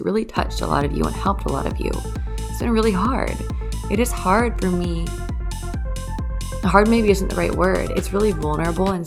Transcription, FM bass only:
0.48 0.57 A1 medium
0.59 0.68 A1 loud
0.70 0.79 A1 medium
0.93 1.02 A1 medium
1.04 1.13 A1 loud
1.15 1.24 A1 medium
1.37 1.46 A1 medium
1.48 1.58 B1 medium
1.60 1.69 A1 medium
1.82 1.91 A1 medium
1.93 2.02 A1 loud
2.04 2.14 A1 medium
2.27 2.36 A1 medium
2.38 2.47 A1 medium
2.49 2.58 A1 medium
2.72 2.81 A1 medium
2.83 2.92 A1 medium
2.94 3.03 A1 medium
3.16 3.26 A1 medium
3.28 3.37 B1 medium
3.39 3.48 A1 medium
3.61 3.70 A1 medium
3.72 3.81 A1 loud
3.84 3.93 A1 medium
4.06 4.15 F1 medium
4.17 4.26 F1 medium
4.28 4.37 F1 medium
4.51 4.60 F1 medium
4.62 4.71 F1 loud
4.73 4.82 F1 medium
4.95 5.05 F1 medium
5.07 5.16 G1 loud
5.18 5.27 F1 medium
5.40 5.49 F1 medium
5.51 5.61 F1 medium
5.63 5.72 F1 medium
5.85 5.94 F1 medium
5.96 6.05 F1 loud
6.07 6.17 F1 medium
6.30 6.39 F1 medium
6.41 6.50 F1 medium
6.52 6.61 F1 medium
6.75 6.84 F1 medium
6.86 6.95 G1 medium
6.97 7.06 F1 medium
7.19 7.28 F1 medium
7.31 7.40 F1 loud
7.42 7.51 G1 medium
7.64 7.73 G1 medium
7.75 7.84 G1 loud
7.86 7.96 G1 medium
8.09 8.18 G1 medium
8.20 8.29 G1 loud
8.31 8.40 G1 medium
8.54 8.63 G1 medium
8.65 8.74 A1 loud
8.76 8.85 G1 medium

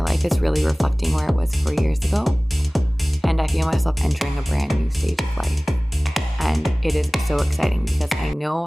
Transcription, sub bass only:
0.07 0.23 D2 medium
0.56 0.72 D2 loud
1.04 1.21 D2 medium
1.53 1.70 D2 medium
2.02 2.18 D2 medium
2.51 2.67 D2 medium
2.99 3.16 D2 medium
3.48 3.65 D2 medium
3.97 4.14 D2 medium
4.46 4.62 D2 loud
4.95 5.11 D2 medium
5.43 5.60 D2 medium
5.92 6.09 D2 medium
6.41 6.57 D2 loud
6.90 7.06 D2 medium
7.38 7.55 D2 medium
7.87 8.04 D2 medium

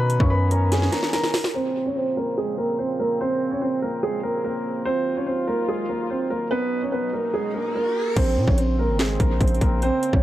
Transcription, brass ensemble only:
0.00 1.37 D#3 medium
0.00 1.37 B3 medium
0.00 1.37 C#4 medium
1.54 4.82 A#2 medium
1.54 4.82 C#3 medium
1.54 4.82 F3 medium
1.54 4.82 C4 medium
4.86 6.49 D#2 medium
4.86 6.49 D#3 medium
4.86 7.99 F#3 medium
4.86 6.49 F4 medium
6.51 7.99 B2 medium
6.51 7.99 C#4 medium
6.51 7.99 D#4 medium
8.16 10.22 C#3 medium
8.16 10.22 A#3 medium
8.16 10.22 C4 medium

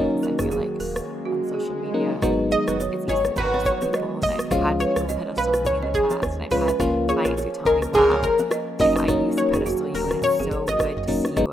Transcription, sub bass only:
0.39 0.60 F#1 medium
0.80 1.01 D#1 medium
2.23 2.56 G#1 loud
2.68 2.89 F#1 medium
3.08 3.30 G#1 medium
3.37 3.71 G#1 loud
4.51 4.85 C#2 loud
4.96 5.18 C#2 medium
5.37 5.67 B1 medium
5.66 5.99 C#2 loud
6.23 6.44 D#2 medium
6.51 6.73 C#2 loud
6.80 7.14 C#2 loud
7.25 7.46 A#1 loud
7.66 7.87 C#2 medium
7.94 8.28 C#2 loud
8.80 9.23 F#1 loud
9.53 9.75 F#1 medium
9.94 10.15 D#1 medium
10.39 10.48 F#1 medium
10.68 10.77 G#1 medium
10.96 11.05 F#1 medium
11.08 11.21 F#1 loud
11.37 11.46 G#1 loud

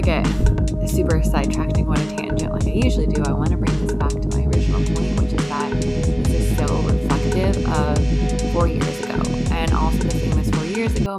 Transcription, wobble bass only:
0.00 0.24 G#1 loud
0.25 0.69 G#1 loud
0.68 0.91 F#1 medium
0.89 1.09 C#2 loud
1.11 1.95 G#1 loud
2.30 2.38 F#1 loud
2.39 2.81 D#1 medium
2.82 3.66 G#1 loud
3.68 4.12 G#1 loud
4.10 4.33 F#1 medium
4.32 4.52 C#2 loud
4.54 5.38 G#1 loud
5.72 5.81 F#1 loud
5.82 6.24 D#1 loud
6.25 7.09 G#1 loud
7.11 7.55 G#1 loud
7.53 7.76 F#1 medium
7.75 7.95 C#2 loud
7.96 8.81 G#1 loud
9.15 9.24 F#1 loud
9.25 9.67 D#1 loud
9.68 10.52 G#1 loud
10.96 11.06 C#2 loud

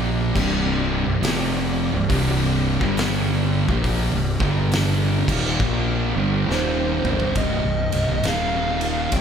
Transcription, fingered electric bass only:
0.00 0.31 A#1 loud
0.36 1.03 C1 medium
1.06 1.20 C1 medium
1.21 1.89 F1 medium
1.93 2.08 C1 medium
2.09 2.77 C1 loud
2.81 3.64 G1 loud
3.69 4.09 A#1 loud
4.11 4.38 C1 medium
4.41 5.24 G1 medium
5.27 5.57 D#1 loud
5.60 6.12 A#1 medium
6.16 6.45 G1 loud
6.48 7.00 D#1 loud
7.03 7.33 G1 loud
7.36 7.62 C1 medium
7.63 7.90 C1 medium
7.93 8.07 C1 medium
8.09 8.23 C1 medium
8.24 9.09 D#1 medium
9.12 9.21 C1 medium

